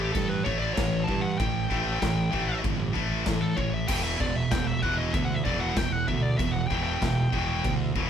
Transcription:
0.00 0.11 A1 medium
0.00 0.12 A2 medium
0.00 0.13 E3 medium
0.00 0.13 A3 medium
0.00 0.13 G4 medium
0.13 0.42 G2 medium
0.13 0.42 A2 medium
0.13 0.42 E3 loud
0.13 0.29 A4 medium
0.13 kick loud
0.13 china medium
0.29 0.44 B4 medium
0.44 0.73 A1 medium
0.44 0.74 A2 loud
0.44 0.75 E3 loud
0.44 0.75 A3 loud
0.44 0.58 C#5 loud
0.44 kick medium
0.59 0.74 D5 loud
0.74 1.04 A1 medium
0.74 1.04 A2 medium
0.74 1.05 E3 medium
0.74 1.05 C#5 medium
0.74 kick loud
0.74 snare loud
0.74 china medium
1.04 1.36 A2 medium
1.04 1.21 A5 loud
1.08 1.36 G2 medium
1.08 1.36 E3 medium
1.08 kick medium
1.21 1.37 F#5 medium
1.38 1.67 A1 loud
1.38 1.68 A2 medium
1.38 1.68 E3 medium
1.38 2.60 G5 medium
1.38 kick loud
1.38 china medium
1.70 1.98 A1 medium
1.70 1.99 A2 medium
1.70 2.00 E3 medium
1.70 2.00 A3 medium
1.70 kick medium
2.00 2.29 A1 loud
2.00 2.29 A2 medium
2.00 2.30 E3 loud
2.00 kick loud
2.00 snare loud
2.00 china medium
2.32 2.60 A1 medium
2.32 2.61 A2 medium
2.32 2.62 E3 medium
2.32 2.62 A3 loud
2.32 kick medium
2.63 2.92 G1 medium
2.63 2.91 A2 medium
2.63 2.92 E3 medium
2.63 kick loud
2.63 china medium
2.93 3.23 A1 loud
2.93 3.24 A2 loud
2.93 3.24 E3 medium
2.93 3.24 A3 loud
2.93 kick medium
3.25 3.54 A2 medium
3.25 3.54 E3 medium
3.25 kick loud
3.25 snare loud
3.25 china medium
3.41 3.57 A4 medium
3.57 3.85 A1 medium
3.57 3.85 A2 medium
3.57 3.86 E3 loud
3.57 3.72 C#5 loud
3.57 kick loud
3.74 3.88 E5 medium
3.88 4.16 E1 loud
3.88 4.18 E2 medium
3.88 4.18 B2 loud
3.88 4.18 E3 loud
3.88 4.03 G5 loud
3.88 kick loud
3.88 china medium
3.88 crash loud
4.03 4.19 E5 loud
4.20 4.47 E1 loud
4.20 4.48 E2 medium
4.20 4.48 B2 medium
4.20 4.35 D5 medium
4.20 kick loud
4.36 4.51 E5 medium
4.51 4.79 E1 loud
4.51 4.79 E2 medium
4.51 4.79 B2 loud
4.51 4.67 G5 loud
4.51 kick loud
4.51 snare loud
4.51 china medium
4.67 4.82 E5 medium
4.82 5.10 E1 medium
4.82 5.12 E2 medium
4.82 5.12 B2 medium
4.82 5.13 E3 loud
4.82 4.97 F#5 loud
4.82 kick medium
4.98 5.13 D#5 loud
5.13 5.41 D2 medium
5.13 5.42 E2 medium
5.13 5.42 B2 medium
5.13 5.24 E5 loud
5.13 kick loud
5.13 china medium
5.25 5.35 F#5 loud
5.34 5.44 E5 medium
5.44 5.73 E1 loud
5.44 5.74 E2 medium
5.44 5.75 B2 loud
5.44 5.75 E3 loud
5.44 5.60 D5 loud
5.44 kick medium
5.60 5.77 F#5 loud
5.77 6.04 E1 medium
5.77 6.04 E2 medium
5.77 6.05 B2 loud
5.77 5.92 G5 medium
5.77 kick loud
5.77 snare loud
5.77 china medium
5.92 6.07 F#5 medium
6.07 6.35 D2 medium
6.07 6.36 E2 medium
6.07 6.36 B2 loud
6.07 6.22 E5 loud
6.07 kick medium
6.22 6.37 D5 medium
6.38 6.67 E1 loud
6.38 6.67 E2 medium
6.38 6.67 B2 medium
6.38 6.53 E5 medium
6.38 kick loud
6.38 china medium
6.52 6.67 F#5 loud
6.67 6.98 E1 medium
6.67 6.99 E2 loud
6.67 7.00 B2 loud
6.67 6.82 G5 medium
6.67 kick medium
6.71 7.00 E3 loud
6.83 7.74 G5 medium
7.01 7.29 E1 loud
7.01 7.29 E2 medium
7.01 7.29 B2 loud
7.01 kick loud
7.01 snare loud
7.01 china medium
7.32 7.60 E1 medium
7.32 7.62 E2 medium
7.32 7.62 B2 medium
7.32 7.62 E3 loud
7.32 kick medium
7.64 7.92 D2 medium
7.64 7.92 E2 medium
7.64 7.92 B2 loud
7.64 kick loud
7.64 china medium
7.96 8.10 E1 medium
7.96 8.10 E2 medium
7.96 8.10 B2 loud
7.96 8.10 E3 loud
7.96 kick loud

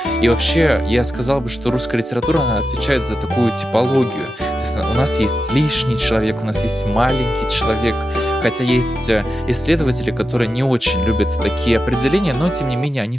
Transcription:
0.05 1.14 D2 medium
0.05 0.58 D3 medium
0.05 0.33 E4 medium
0.32 0.39 D4 medium
0.39 0.47 C4 medium
0.48 1.92 D4 medium
0.60 1.03 D4 soft
0.60 1.03 F#4 soft
0.60 1.03 A4 medium
1.14 1.90 A1 medium
1.14 1.66 A3 medium
1.68 2.11 D4 soft
1.68 2.11 F#4 soft
1.68 2.12 A4 soft
2.22 3.32 C2 medium
2.22 2.75 C3 medium
2.22 2.30 B4 medium
2.30 2.36 C5 medium
2.36 2.76 B4 loud
2.76 3.20 C4 medium
2.76 3.21 D#4 soft
2.76 3.21 G4 medium
2.76 3.27 A4 medium
3.30 4.07 G2 medium
3.30 3.84 G3 medium
3.30 3.83 G4 medium
3.84 4.29 C4 soft
3.84 4.29 D#4 soft
3.84 3.93 G4 medium
3.84 4.29 G4 soft
3.94 4.01 G4 medium
4.02 4.09 G4 medium
4.10 4.17 G4 medium
4.18 4.24 G4 medium
4.25 4.33 G4 medium
4.39 5.48 D2 medium
4.39 4.92 D3 medium
4.39 4.82 F#4 medium
4.83 4.94 G4 medium
4.95 5.37 A3 medium
4.95 5.38 D4 soft
4.95 5.38 F#4 soft
4.95 5.19 A4 medium
5.23 5.48 B4 medium
5.48 5.67 A1 medium
5.48 6.00 A3 medium
5.48 6.25 A4 medium
5.75 5.99 C2 medium
6.01 6.26 B1 medium
6.01 6.44 A3 soft
6.01 6.44 D4 soft
6.01 6.44 F#4 soft
6.29 6.53 A1 medium
6.54 7.63 G1 medium
6.54 7.07 G3 medium
6.54 7.05 B4 medium
7.08 7.51 D4 soft
7.08 7.52 G4 soft
7.08 7.59 A4 medium
7.08 7.52 B4 soft
7.61 8.38 D2 medium
7.61 8.15 D3 medium
7.61 8.12 G4 medium
8.15 8.60 D4 soft
8.15 8.41 G4 medium
8.15 8.60 G4 soft
8.15 8.60 B4 soft
8.42 8.68 F#4 medium
8.68 9.79 E1 medium
8.68 9.24 E3 medium
8.68 8.94 E4 medium
8.96 10.54 D4 medium
9.24 9.68 E4 soft
9.24 9.68 G4 soft
9.24 9.68 B4 soft
9.79 10.54 B1 medium
9.79 10.31 B2 medium
10.32 10.76 E4 soft
10.32 10.76 G4 soft
10.32 10.76 B4 soft
10.86 11.94 D2 medium
10.86 11.38 D3 medium
10.86 11.41 B4 medium
11.39 11.83 D4 soft
11.39 11.83 F#4 soft
11.39 11.83 A4 medium
11.39 11.93 A4 medium
11.93 12.69 A1 loud
11.93 12.46 A3 medium
11.93 12.24 G4 medium
12.26 12.34 G4 medium
12.34 12.84 F#4 medium
12.46 12.86 D4 soft
12.46 12.86 F#4 soft
12.46 12.86 A4 soft

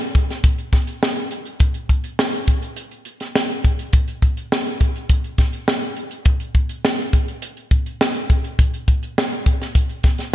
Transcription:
0.01 closed hi-hat soft
0.15 kick medium
0.15 closed hi-hat medium
0.30 snare soft
0.30 closed hi-hat soft
0.44 kick medium
0.44 closed hi-hat medium
0.58 closed hi-hat soft
0.73 kick medium
0.73 snare soft
0.73 closed hi-hat medium
0.87 closed hi-hat soft
1.03 snare loud
1.16 closed hi-hat soft
1.31 closed hi-hat medium
1.45 closed hi-hat medium
1.60 kick medium
1.60 closed hi-hat medium
1.74 closed hi-hat soft
1.89 kick medium
1.89 closed hi-hat medium
2.04 closed hi-hat medium
2.19 snare loud
2.33 closed hi-hat soft
2.48 kick medium
2.48 closed hi-hat medium
2.62 closed hi-hat soft
2.76 closed hi-hat medium
2.91 closed hi-hat soft
3.05 closed hi-hat medium
3.20 snare soft
3.20 closed hi-hat soft
3.35 snare loud
3.49 closed hi-hat soft
3.64 kick medium
3.64 closed hi-hat medium
3.79 closed hi-hat medium
3.93 kick medium
3.93 closed hi-hat medium
4.08 closed hi-hat soft
4.22 kick medium
4.22 closed hi-hat medium
4.37 closed hi-hat soft
4.52 snare loud
4.66 closed hi-hat soft
4.81 kick medium
4.81 closed hi-hat medium
4.96 closed hi-hat soft
5.09 kick medium
5.09 closed hi-hat medium
5.24 closed hi-hat soft
5.38 kick medium
5.38 snare soft
5.38 closed hi-hat medium
5.53 closed hi-hat soft
5.68 snare loud
5.82 closed hi-hat soft
5.97 closed hi-hat medium
6.11 closed hi-hat medium
6.25 kick medium
6.25 closed hi-hat medium
6.40 closed hi-hat soft
6.55 kick medium
6.55 closed hi-hat medium
6.69 closed hi-hat medium
6.85 snare loud
6.99 closed hi-hat soft
7.13 kick medium
7.13 closed hi-hat medium
7.28 closed hi-hat soft
7.42 closed hi-hat medium
7.57 closed hi-hat soft
7.71 kick medium
7.71 closed hi-hat medium
7.86 closed hi-hat soft
8.01 snare loud
8.15 closed hi-hat soft
8.30 kick medium
8.30 closed hi-hat medium
8.44 closed hi-hat soft
8.59 kick medium
8.59 closed hi-hat medium
8.74 closed hi-hat soft
8.88 kick medium
8.88 closed hi-hat medium
9.03 closed hi-hat medium
9.18 snare loud
9.32 closed hi-hat soft
9.46 kick medium
9.46 closed hi-hat medium
9.61 snare soft
9.61 closed hi-hat soft
9.75 kick medium
9.75 closed hi-hat medium
9.89 closed hi-hat soft
10.04 kick medium
10.04 snare soft
10.04 closed hi-hat medium
10.18 snare soft
10.18 closed hi-hat soft

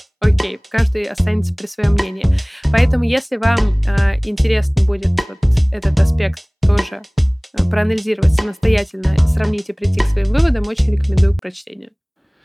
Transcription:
0.23 0.36 F#2 medium
0.23 kick medium
0.23 closed hi-hat soft
0.39 cross-stick medium
0.39 closed hi-hat medium
0.64 closed hi-hat soft
0.78 kick medium
0.78 closed hi-hat medium
1.04 closed hi-hat soft
1.18 1.51 F2 medium
1.18 closed hi-hat medium
1.58 closed hi-hat medium
1.84 1.95 D#2 medium
1.84 kick medium
1.84 closed hi-hat soft
1.98 muted fingered electric bass stroke soft
1.98 cross-stick medium
1.98 closed hi-hat medium
2.24 2.36 F#2 medium
2.24 kick medium
2.24 closed hi-hat soft
2.38 closed hi-hat medium
2.64 2.76 D2 medium
2.64 cross-stick soft
2.64 closed hi-hat soft
2.78 3.10 D#2 loud
2.78 kick medium
2.78 closed hi-hat medium
3.17 closed hi-hat soft
3.43 3.56 F#2 medium
3.43 closed hi-hat soft
3.57 4.22 G#1 medium
3.57 cross-stick medium
3.57 closed hi-hat medium
3.83 closed hi-hat soft
3.98 kick medium
3.98 closed hi-hat medium
4.23 closed hi-hat soft
4.38 4.70 C#2 medium
4.38 closed hi-hat medium
4.77 kick medium
4.77 closed hi-hat medium
5.03 5.15 F2 medium
5.03 closed hi-hat soft
5.18 muted fingered electric bass stroke soft
5.18 cross-stick loud
5.18 closed hi-hat medium
5.43 5.55 A#1 medium
5.43 kick medium
5.43 closed hi-hat soft
5.57 kick medium
5.57 closed hi-hat medium
5.82 5.96 D2 medium
5.82 cross-stick soft
5.82 closed hi-hat soft
5.97 6.30 D#2 loud
5.97 kick loud
5.97 closed hi-hat medium
6.37 closed hi-hat soft
6.63 6.75 F#2 medium
6.63 kick medium
6.63 closed hi-hat soft
6.78 cross-stick medium
6.78 closed hi-hat medium
7.04 closed hi-hat soft
7.18 kick medium
7.18 closed hi-hat medium
7.44 closed hi-hat soft
7.58 7.90 F2 medium
7.58 closed hi-hat medium
7.98 closed hi-hat medium
8.23 8.35 D#2 medium
8.23 kick medium
8.23 closed hi-hat soft
8.38 muted fingered electric bass stroke soft
8.38 cross-stick loud
8.38 closed hi-hat medium
8.63 8.75 F#2 medium
8.63 kick medium
8.63 closed hi-hat soft
8.78 closed hi-hat medium
9.04 9.16 D2 medium
9.04 cross-stick soft
9.04 closed hi-hat soft
9.18 9.50 D#2 loud
9.18 kick medium
9.18 closed hi-hat medium
9.44 cross-stick soft
9.44 closed hi-hat soft
9.58 closed hi-hat soft
9.84 9.95 F#2 medium
9.84 closed hi-hat soft
9.99 10.62 G#1 medium
9.99 cross-stick medium
9.99 closed hi-hat medium
10.25 closed hi-hat soft
10.38 kick medium
10.38 closed hi-hat medium
10.64 closed hi-hat soft
10.78 11.18 C#2 medium
10.78 closed hi-hat medium
11.04 closed hi-hat soft
11.18 11.39 F2 medium
11.18 kick medium
11.18 closed hi-hat medium

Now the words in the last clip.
окей, каждый останется при своем мнении. Поэтому, если вам э, интересно будет вот этот аспект тоже проанализировать самостоятельно, сравнить и прийти к своим выводам, очень рекомендую к прочтению.